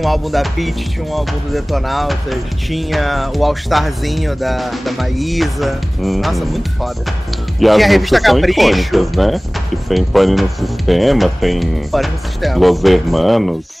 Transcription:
0.03 kick, closed hi-hat
0.14 D#1
0.24 open hi-hat
0.34 A#1, closed hi-hat
0.45 kick, clap, closed hi-hat
0.65 A#1, open hi-hat
0.76 A#1, closed hi-hat
0.86 kick, closed hi-hat
0.96 A#1, closed hi-hat
1.07 open hi-hat
1.17 A#1, closed hi-hat
1.28 kick, clap, closed hi-hat
1.38 closed hi-hat
1.48 D#1, open hi-hat
1.59 D#1, closed hi-hat
1.69 kick, closed hi-hat
1.79 D#1
1.90 open hi-hat
2.00 D#1, closed hi-hat
2.10 kick, clap, closed hi-hat
2.31 A#1, clap, open hi-hat
2.41 D#1, closed hi-hat
2.52 kick, closed hi-hat
2.62 D#1, closed hi-hat
2.72 open hi-hat
2.83 D#1, closed hi-hat
2.93 kick, clap, closed hi-hat
3.03 closed hi-hat
3.14 D#1, open hi-hat
3.24 D#1, closed hi-hat
3.34 kick, closed hi-hat
3.45 D#1, closed hi-hat
3.55 open hi-hat
3.65 A#1, closed hi-hat
3.76 kick, clap, closed hi-hat
3.86 closed hi-hat
3.96 A#1, open hi-hat
4.07 A#1, closed hi-hat
4.17 kick, closed hi-hat
4.28 A#1, closed hi-hat
4.38 open hi-hat
4.48 A#1, closed hi-hat
4.59 snare
4.72 snare
4.86 snare
5.00 kick, closed hi-hat
5.10 D#1
5.21 open hi-hat
5.31 D#1, closed hi-hat
5.41 kick, clap, closed hi-hat
5.62 A#1, clap, open hi-hat
5.72 D#1, closed hi-hat
5.83 kick, closed hi-hat
5.93 D#1, closed hi-hat
6.03 open hi-hat
6.14 D#1, closed hi-hat
6.24 kick, clap, closed hi-hat
6.34 closed hi-hat
6.45 D#1, open hi-hat
6.55 D#1, closed hi-hat
6.65 kick, closed hi-hat
6.76 D#1
6.86 open hi-hat
6.96 A#1, closed hi-hat
7.07 kick, clap, closed hi-hat
7.27 A#1, open hi-hat
7.38 A#1, closed hi-hat
7.48 kick, closed hi-hat
7.59 A#1, closed hi-hat
7.69 open hi-hat
7.79 A#1, closed hi-hat
7.90 kick, clap, closed hi-hat
8.00 closed hi-hat
8.10 D#1, open hi-hat
8.21 D#1, closed hi-hat
8.31 kick, closed hi-hat
8.41 D#1
8.52 open hi-hat
8.62 D#1, closed hi-hat
8.72 kick, clap, closed hi-hat
8.93 A#1, clap, open hi-hat
9.03 D#1, closed hi-hat
9.14 kick, closed hi-hat
9.24 D#1, closed hi-hat
9.34 open hi-hat
9.45 D#1, closed hi-hat
9.55 kick, clap, closed hi-hat
9.65 closed hi-hat
9.76 D#1, open hi-hat
9.86 D#1, closed hi-hat
9.96 kick, closed hi-hat
10.07 D#1, closed hi-hat
10.17 open hi-hat
10.28 A#1, closed hi-hat
10.38 kick, clap, closed hi-hat
10.59 A#1, open hi-hat
10.69 A#1, closed hi-hat
10.79 kick, closed hi-hat
10.90 A#1, closed hi-hat
11.00 open hi-hat
11.10 D#1, closed hi-hat
11.21 kick, clap, closed hi-hat
11.31 closed hi-hat
11.41 D#1, open hi-hat
11.52 D#1, closed hi-hat
11.62 kick, closed hi-hat
11.72 D#1
11.83 open hi-hat
11.93 D#1, closed hi-hat
12.03 kick, clap, closed hi-hat
12.24 A#1, clap, open hi-hat
12.34 D#1, closed hi-hat
12.45 kick, closed hi-hat
12.55 D#1, closed hi-hat
12.65 open hi-hat
12.76 D#1, closed hi-hat
12.86 kick, clap, closed hi-hat
12.96 closed hi-hat
13.07 D#1, open hi-hat
13.17 D#1, closed hi-hat

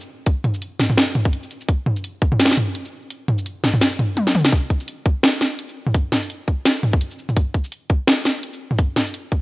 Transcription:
0.01 shaker
0.26 kick, closed hi-hat
0.44 closed hi-hat, mid tom
0.54 shaker
0.62 closed hi-hat
0.80 snare, closed hi-hat, mid tom
0.90 mid tom
0.98 snare, closed hi-hat
1.15 closed hi-hat, mid tom
1.25 kick
1.33 closed hi-hat
1.43 shaker
1.51 closed hi-hat, shaker
1.61 shaker
1.69 kick, closed hi-hat
1.86 mid tom
1.96 shaker
2.04 closed hi-hat
2.22 kick, closed hi-hat
2.32 mid tom
2.40 snare, closed hi-hat
2.45 snare
2.51 snare
2.57 closed hi-hat, mid tom
2.75 closed hi-hat
2.85 shaker
3.10 closed hi-hat
3.28 closed hi-hat, mid tom
3.38 shaker
3.46 closed hi-hat
3.64 snare, mid tom
3.74 mid tom
3.81 snare, closed hi-hat
3.99 closed hi-hat, mid tom
4.17 closed hi-hat, high tom
4.27 snare, shaker
4.35 closed hi-hat, mid tom, shaker
4.38 shaker
4.41 shaker
4.45 snare, shaker
4.47 shaker
4.52 kick, closed hi-hat
4.70 kick, closed hi-hat
4.80 shaker
4.88 closed hi-hat
5.06 kick, closed hi-hat
5.23 snare, closed hi-hat
5.41 snare, closed hi-hat
5.59 closed hi-hat
5.69 shaker
5.87 mid tom
5.94 kick, closed hi-hat
6.12 snare, closed hi-hat, mid tom
6.22 shaker
6.30 closed hi-hat
6.48 kick, closed hi-hat
6.65 snare, closed hi-hat
6.83 closed hi-hat, mid tom
6.93 kick
7.01 closed hi-hat
7.11 shaker
7.19 shaker
7.29 mid tom, shaker
7.37 kick, closed hi-hat
7.54 kick, closed hi-hat
7.64 shaker
7.72 closed hi-hat
7.90 kick, closed hi-hat
8.07 snare, closed hi-hat
8.25 snare, closed hi-hat
8.43 closed hi-hat
8.53 shaker
8.71 mid tom
8.78 kick, closed hi-hat
8.96 snare, closed hi-hat, mid tom
9.06 shaker
9.14 closed hi-hat
9.32 kick, closed hi-hat

